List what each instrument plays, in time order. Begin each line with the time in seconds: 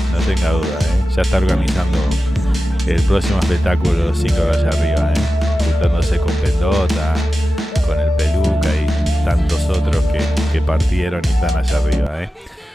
Already playing: analog synth bass B1, synth texture A3 A4
0.19 snare
0.37 open hi-hat
0.63 snare
0.81 analog synth bass B1, kick, open hi-hat
1.24 open hi-hat
1.48 reed electric piano D3 F#3 A3 C#4, closed hi-hat
1.68 snare, open hi-hat
1.93 snare
2.10 analog synth bass B1, open hi-hat
2.36 analog synth bass B1, kick
2.54 open hi-hat
2.79 closed hi-hat
2.98 kick, open hi-hat
3.24 snare
3.41 analog synth bass D2, snare, open hi-hat
3.84 analog synth bass D2, reed electric piano D3 F3 A3 F4, kick, open hi-hat
4.28 analog synth bass D2, soft synth lead D5, kick, open hi-hat
4.53 closed hi-hat
4.71 soft synth lead E5, open hi-hat
4.96 reed electric piano D3 F3 A3 D4, closed hi-hat
5.15 snare, open hi-hat
5.42 snare
5.58 analog synth bass D2, soft synth lead D5, snare, open hi-hat
5.84 analog synth bass D2, kick
6.02 soft synth lead A4, kick, open hi-hat
6.28 snare
6.46 kick, open hi-hat
6.72 snare
6.89 snare, open hi-hat
7.15 snare
7.33 open hi-hat
7.58 snare
7.71 soft synth lead E5
7.76 analog synth bass D2, soft synth lead D5, kick, open hi-hat
8.19 soft synth lead E5, open hi-hat
8.44 reed electric piano D3 F3 A3 D4, closed hi-hat
8.63 snare, open hi-hat
8.88 snare
9.06 analog synth bass D2, soft synth lead F5, open hi-hat
9.31 analog synth bass D2, kick
9.49 soft synth lead D5, open hi-hat
9.74 closed hi-hat
9.93 kick, open hi-hat
10.19 snare
10.37 snare, open hi-hat
10.80 kick, open hi-hat
11.24 analog synth bass B1, soft synth lead F#5, kick, open hi-hat
11.49 closed hi-hat
11.68 soft synth lead D5, open hi-hat
11.92 reed electric piano D3 F#3 A3 C#4, closed hi-hat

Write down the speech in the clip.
No tenga duda, ¿eh? Ya está organizando el próximo espectáculo single allá arriba, ¿eh? Juntándose con Pendota, con el Peluca y tantos otros que, partieron y están allá arriba, ¿eh?